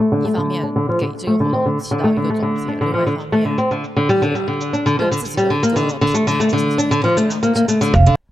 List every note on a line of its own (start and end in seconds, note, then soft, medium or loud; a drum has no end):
0.00 0.10 A3 medium
0.12 0.23 D3 medium
0.12 shaker soft
0.15 shaker soft
0.17 shaker soft
0.20 shaker soft
0.22 0.36 A3 medium
0.22 shaker soft
0.25 shaker soft
0.37 0.62 D3 medium
0.50 shaker medium
0.63 0.75 D4 medium
0.63 shaker soft
0.76 0.87 D3 medium
0.76 shaker soft
0.89 1.00 F3 medium
1.02 1.09 D3 medium
1.02 shaker medium
1.15 shaker soft
1.27 1.39 A3 medium
1.27 shaker soft
1.40 1.51 D3 medium
1.53 1.64 C4 medium
1.53 shaker medium
1.66 1.78 D3 medium
1.66 shaker soft
1.79 shaker soft
1.91 2.03 D3 medium
2.04 2.15 A3 medium
2.04 shaker medium
2.17 2.28 D3 medium
2.17 shaker soft
2.30 2.41 A3 medium
2.30 shaker soft
2.42 2.67 D3 medium
2.56 shaker medium
2.68 2.80 D4 medium
2.68 shaker soft
2.81 2.92 D3 medium
2.81 shaker soft
2.94 3.05 F3 medium
3.07 3.14 D3 medium
3.07 shaker medium
3.20 shaker soft
3.32 3.44 A3 medium
3.32 shaker soft
3.45 3.57 D3 medium
3.58 3.69 C4 medium
3.58 shaker medium
3.71 3.83 D3 medium
3.71 shaker soft
3.84 shaker soft
3.96 4.08 D3 medium
4.09 4.21 G3 medium
4.09 shaker medium
4.22 4.33 D3 medium
4.22 shaker soft
4.35 4.46 G3 medium
4.35 shaker soft
4.48 4.72 D3 medium
4.61 shaker medium
4.73 4.85 D4 medium
4.73 shaker soft
4.86 4.97 D3 medium
4.86 shaker soft
4.99 5.10 F3 medium
5.11 5.19 D3 medium
5.11 shaker medium
5.25 shaker soft
5.37 5.49 G3 medium
5.37 shaker soft
5.50 5.62 D3 medium
5.63 5.74 A#3 medium
5.63 shaker medium
5.76 5.88 D3 medium
5.76 shaker soft
5.89 shaker soft
6.01 6.13 D3 medium
6.14 6.26 A3 medium
6.14 shaker medium
6.27 6.39 D3 medium
6.27 shaker soft
6.40 6.51 A3 medium
6.40 shaker soft
6.49 6.77 D3 medium
6.49 shaker soft
6.58 shaker soft
6.78 6.90 D4 medium
6.78 shaker medium
6.91 7.03 D3 medium
6.91 shaker soft
7.04 7.15 F3 medium
7.17 7.28 A3 medium
7.17 shaker medium
7.30 shaker soft
7.43 7.54 A#3 medium
7.43 shaker soft
7.56 7.67 A#3 medium
7.68 7.80 A3 medium
7.68 shaker medium
7.81 7.92 D3 medium
7.81 shaker soft
7.94 8.05 F1 loud
7.94 8.01 F5 medium
7.94 kick loud
7.94 shaker soft
8.06 8.16 D3 medium
8.06 closed hi-hat soft